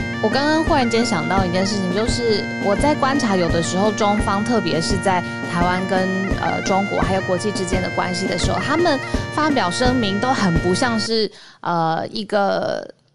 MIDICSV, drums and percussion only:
0, 0, Header, 1, 2, 480
1, 0, Start_track
1, 0, Key_signature, -2, "major"
1, 0, Tempo, 705882
1, 936, Time_signature, 2, 2, 24, 8
1, 7524, End_track
2, 0, Start_track
2, 0, Title_t, "Drums"
2, 95, Note_on_c, 9, 38, 24
2, 163, Note_off_c, 9, 38, 0
2, 215, Note_on_c, 9, 38, 69
2, 283, Note_off_c, 9, 38, 0
2, 336, Note_on_c, 9, 38, 26
2, 404, Note_off_c, 9, 38, 0
2, 456, Note_on_c, 9, 35, 56
2, 456, Note_on_c, 9, 38, 95
2, 524, Note_off_c, 9, 35, 0
2, 524, Note_off_c, 9, 38, 0
2, 576, Note_on_c, 9, 38, 30
2, 644, Note_off_c, 9, 38, 0
2, 695, Note_on_c, 9, 38, 74
2, 763, Note_off_c, 9, 38, 0
2, 817, Note_on_c, 9, 38, 27
2, 885, Note_off_c, 9, 38, 0
2, 936, Note_on_c, 9, 35, 59
2, 936, Note_on_c, 9, 38, 89
2, 1004, Note_off_c, 9, 35, 0
2, 1004, Note_off_c, 9, 38, 0
2, 1176, Note_on_c, 9, 38, 26
2, 1244, Note_off_c, 9, 38, 0
2, 1295, Note_on_c, 9, 38, 66
2, 1363, Note_off_c, 9, 38, 0
2, 1415, Note_on_c, 9, 35, 55
2, 1415, Note_on_c, 9, 38, 97
2, 1483, Note_off_c, 9, 35, 0
2, 1483, Note_off_c, 9, 38, 0
2, 1535, Note_on_c, 9, 38, 31
2, 1603, Note_off_c, 9, 38, 0
2, 1776, Note_on_c, 9, 38, 68
2, 1844, Note_off_c, 9, 38, 0
2, 1895, Note_on_c, 9, 35, 52
2, 1895, Note_on_c, 9, 38, 86
2, 1963, Note_off_c, 9, 35, 0
2, 1963, Note_off_c, 9, 38, 0
2, 2016, Note_on_c, 9, 38, 25
2, 2084, Note_off_c, 9, 38, 0
2, 2136, Note_on_c, 9, 38, 69
2, 2204, Note_off_c, 9, 38, 0
2, 2256, Note_on_c, 9, 38, 26
2, 2324, Note_off_c, 9, 38, 0
2, 2375, Note_on_c, 9, 35, 55
2, 2375, Note_on_c, 9, 38, 101
2, 2443, Note_off_c, 9, 35, 0
2, 2443, Note_off_c, 9, 38, 0
2, 2494, Note_on_c, 9, 38, 27
2, 2562, Note_off_c, 9, 38, 0
2, 2612, Note_on_c, 9, 38, 71
2, 2680, Note_off_c, 9, 38, 0
2, 2733, Note_on_c, 9, 38, 25
2, 2801, Note_off_c, 9, 38, 0
2, 2852, Note_on_c, 9, 35, 54
2, 2852, Note_on_c, 9, 38, 91
2, 2920, Note_off_c, 9, 35, 0
2, 2920, Note_off_c, 9, 38, 0
2, 3094, Note_on_c, 9, 38, 27
2, 3162, Note_off_c, 9, 38, 0
2, 3215, Note_on_c, 9, 38, 69
2, 3283, Note_off_c, 9, 38, 0
2, 3333, Note_on_c, 9, 35, 55
2, 3333, Note_on_c, 9, 38, 91
2, 3401, Note_off_c, 9, 35, 0
2, 3401, Note_off_c, 9, 38, 0
2, 3574, Note_on_c, 9, 38, 28
2, 3642, Note_off_c, 9, 38, 0
2, 3692, Note_on_c, 9, 38, 74
2, 3760, Note_off_c, 9, 38, 0
2, 3814, Note_on_c, 9, 35, 54
2, 3814, Note_on_c, 9, 38, 85
2, 3882, Note_off_c, 9, 35, 0
2, 3882, Note_off_c, 9, 38, 0
2, 3934, Note_on_c, 9, 38, 28
2, 4002, Note_off_c, 9, 38, 0
2, 4052, Note_on_c, 9, 38, 78
2, 4120, Note_off_c, 9, 38, 0
2, 4173, Note_on_c, 9, 38, 27
2, 4241, Note_off_c, 9, 38, 0
2, 4291, Note_on_c, 9, 35, 57
2, 4291, Note_on_c, 9, 38, 105
2, 4359, Note_off_c, 9, 35, 0
2, 4359, Note_off_c, 9, 38, 0
2, 4414, Note_on_c, 9, 38, 30
2, 4482, Note_off_c, 9, 38, 0
2, 4534, Note_on_c, 9, 38, 78
2, 4602, Note_off_c, 9, 38, 0
2, 4655, Note_on_c, 9, 38, 30
2, 4723, Note_off_c, 9, 38, 0
2, 4774, Note_on_c, 9, 35, 60
2, 4774, Note_on_c, 9, 38, 93
2, 4842, Note_off_c, 9, 35, 0
2, 4842, Note_off_c, 9, 38, 0
2, 5013, Note_on_c, 9, 38, 29
2, 5081, Note_off_c, 9, 38, 0
2, 5135, Note_on_c, 9, 38, 76
2, 5203, Note_off_c, 9, 38, 0
2, 5254, Note_on_c, 9, 35, 59
2, 5254, Note_on_c, 9, 38, 109
2, 5322, Note_off_c, 9, 35, 0
2, 5322, Note_off_c, 9, 38, 0
2, 5376, Note_on_c, 9, 38, 34
2, 5444, Note_off_c, 9, 38, 0
2, 5615, Note_on_c, 9, 38, 78
2, 5683, Note_off_c, 9, 38, 0
2, 5736, Note_on_c, 9, 35, 63
2, 5736, Note_on_c, 9, 38, 96
2, 5804, Note_off_c, 9, 35, 0
2, 5804, Note_off_c, 9, 38, 0
2, 5855, Note_on_c, 9, 38, 30
2, 5923, Note_off_c, 9, 38, 0
2, 5975, Note_on_c, 9, 38, 77
2, 6043, Note_off_c, 9, 38, 0
2, 6095, Note_on_c, 9, 38, 30
2, 6163, Note_off_c, 9, 38, 0
2, 6215, Note_on_c, 9, 35, 58
2, 6215, Note_on_c, 9, 38, 105
2, 6283, Note_off_c, 9, 35, 0
2, 6283, Note_off_c, 9, 38, 0
2, 6337, Note_on_c, 9, 38, 32
2, 6405, Note_off_c, 9, 38, 0
2, 6457, Note_on_c, 9, 38, 83
2, 6525, Note_off_c, 9, 38, 0
2, 6577, Note_on_c, 9, 38, 30
2, 6645, Note_off_c, 9, 38, 0
2, 6699, Note_on_c, 9, 35, 61
2, 6699, Note_on_c, 9, 38, 102
2, 6767, Note_off_c, 9, 35, 0
2, 6767, Note_off_c, 9, 38, 0
2, 6941, Note_on_c, 9, 38, 31
2, 7009, Note_off_c, 9, 38, 0
2, 7058, Note_on_c, 9, 38, 83
2, 7126, Note_off_c, 9, 38, 0
2, 7178, Note_on_c, 9, 35, 65
2, 7178, Note_on_c, 9, 38, 106
2, 7246, Note_off_c, 9, 35, 0
2, 7246, Note_off_c, 9, 38, 0
2, 7301, Note_on_c, 9, 38, 35
2, 7369, Note_off_c, 9, 38, 0
2, 7524, End_track
0, 0, End_of_file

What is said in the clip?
我刚刚忽然间想到一件事情，就是我在观察有的时候中方，特别是在台湾跟呃中国还有国际之间的关系的时候，他们发表声明都很不像是呃一个